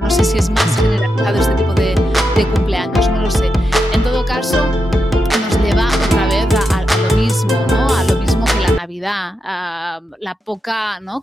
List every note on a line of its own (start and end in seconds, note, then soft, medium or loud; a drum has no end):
0.00 0.17 A1 loud
0.00 0.49 C3 medium
0.00 0.50 B3 medium
0.00 0.51 E4 medium
0.00 0.52 A4 loud
0.10 0.17 F4 medium
0.19 0.38 A1 loud
0.19 0.56 A4 medium
0.19 kick medium
0.39 0.60 A1 loud
0.39 kick medium
0.58 0.77 A2 loud
0.58 0.74 A4 medium
0.58 clap loud
0.78 1.35 A2 loud
0.78 0.94 A4 medium
0.78 kick loud
0.98 1.14 B4 medium
1.15 1.33 C3 medium
1.15 1.35 B3 medium
1.15 1.36 E4 medium
1.15 1.33 C5 medium
1.21 1.37 A4 medium
1.34 1.59 A1 loud
1.34 1.89 C3 loud
1.34 1.90 B3 medium
1.34 1.91 E4 medium
1.34 1.53 C5 loud
1.40 1.92 A4 loud
1.57 1.76 E2 loud
1.57 1.73 A4 medium
1.77 1.96 A1 loud
1.77 1.93 A4 medium
1.77 kick medium
1.94 2.35 A1 loud
1.94 2.31 C3 medium
1.94 2.32 B3 medium
1.94 2.33 E4 medium
1.94 2.13 G4 medium
1.94 kick medium
1.99 2.34 A4 medium
2.16 2.32 B4 medium
2.16 clap loud
2.33 2.55 A1 loud
2.33 2.70 C3 medium
2.33 2.71 B3 medium
2.33 2.72 E4 medium
2.33 2.52 A4 medium
2.33 kick loud
2.39 2.73 A4 medium
2.56 2.75 A1 loud
2.56 2.93 G4 medium
2.56 kick medium
2.73 2.92 C3 medium
2.73 2.93 B3 medium
2.73 2.94 E4 medium
2.79 2.95 G4 medium
2.92 3.33 F1 loud
2.92 3.65 F3 loud
2.92 3.66 C4 medium
2.92 3.67 E4 medium
2.92 3.24 F4 loud
2.92 kick loud
2.98 3.68 A4 loud
3.25 3.33 G4 medium
3.34 3.54 F1 loud
3.34 3.72 A4 medium
3.34 kick medium
3.54 3.92 F1 loud
3.54 kick medium
3.74 3.90 A4 loud
3.74 clap loud
3.93 4.32 F1 loud
3.93 4.09 A4 medium
3.93 kick loud
4.14 4.30 B4 medium
4.31 4.49 F3 medium
4.31 4.51 C4 medium
4.31 4.52 E4 medium
4.31 4.49 C5 medium
4.36 4.53 A4 medium
4.50 4.91 F1 loud
4.50 5.05 F3 loud
4.50 5.06 C4 medium
4.50 5.07 E4 medium
4.50 4.69 C5 loud
4.56 5.08 A4 loud
4.73 4.89 A4 medium
4.93 5.12 F1 loud
4.93 5.09 A4 medium
4.93 kick medium
5.09 5.31 F1 loud
5.09 5.47 F3 medium
5.09 5.48 C4 medium
5.09 5.49 E4 medium
5.09 5.28 F4 medium
5.09 kick medium
5.15 5.50 A4 medium
5.32 5.48 A4 medium
5.32 clap loud
5.49 5.71 C2 loud
5.49 5.86 F3 medium
5.49 5.87 C4 medium
5.49 5.88 E4 medium
5.49 5.68 G4 medium
5.49 kick loud
5.55 5.89 A4 medium
5.72 6.10 F1 loud
5.72 5.88 F4 medium
5.72 kick medium
5.88 6.08 F3 medium
5.88 6.09 C4 medium
5.88 6.10 E4 medium
5.88 clap medium
5.94 6.11 A4 medium
6.02 clap medium
6.08 6.49 A1 loud
6.08 6.81 C3 loud
6.08 6.82 B3 medium
6.08 6.39 E4 loud
6.08 6.83 E4 medium
6.08 kick loud
6.08 closed hi-hat medium
6.14 6.84 A4 loud
6.31 closed hi-hat medium
6.41 6.49 F4 medium
6.50 6.70 A1 loud
6.50 6.88 A4 medium
6.50 kick loud
6.50 closed hi-hat medium
6.56 closed hi-hat medium
6.61 closed hi-hat medium
6.66 closed hi-hat medium
6.70 6.92 A1 loud
6.70 kick medium
6.70 closed hi-hat medium
6.90 7.09 A2 loud
6.90 7.06 A4 medium
6.90 clap loud
6.90 closed hi-hat medium
7.10 7.67 A2 loud
7.10 7.26 A4 medium
7.10 kick loud
7.10 closed hi-hat medium
7.29 7.45 B4 medium
7.29 closed hi-hat medium
7.47 7.64 C3 medium
7.47 7.66 B3 medium
7.47 7.68 E4 medium
7.47 7.65 C5 medium
7.47 closed hi-hat medium
7.52 7.69 A4 medium
7.66 7.90 A1 loud
7.66 8.21 C3 loud
7.66 8.22 B3 medium
7.66 8.23 E4 medium
7.66 7.85 C5 loud
7.66 closed hi-hat medium
7.72 8.24 A4 loud
7.89 8.08 E2 loud
7.89 8.05 A4 medium
7.89 open hi-hat medium
8.08 8.27 A1 loud
8.08 8.24 A4 medium
8.08 kick loud
8.08 closed hi-hat medium
8.25 8.66 A1 loud
8.25 8.62 C3 medium
8.25 8.63 B3 medium
8.25 8.64 E4 medium
8.25 8.44 G4 medium
8.25 kick medium
8.25 closed hi-hat medium
8.31 8.65 A4 medium
8.48 8.64 B4 loud
8.48 clap loud
8.48 closed hi-hat medium
8.65 8.78 A1 loud
8.65 8.78 C3 medium
8.65 8.78 B3 medium
8.65 8.78 E4 medium
8.65 8.78 A4 medium
8.65 kick loud
8.65 closed hi-hat medium
8.71 8.78 A4 medium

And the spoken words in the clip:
No sé si es más generalizado este tipo de, de cumpleaños, no lo sé. En todo caso, nos lleva otra vez a, lo mismo, ¿no? A lo mismo que la Navidad, a la poca ¿no?